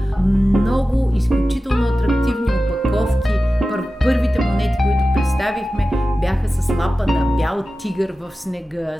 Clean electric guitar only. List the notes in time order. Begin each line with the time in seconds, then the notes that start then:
0.54 C4 F4 G#4 C5
1.30 C#4 F4 A#4 C#5
2.08 C#4 F4 A#4 C#5
2.84 C4 D#4 G#4 C5
3.61 C4 D#4 G#4 C5
4.38 C4 D#4 G4 C5
5.16 C4 D#4 G4 C5
5.92 C4 F4 G#4 C5
6.69 C4 F4 G#4 C5
7.07 C#4 F4 A#4 C#5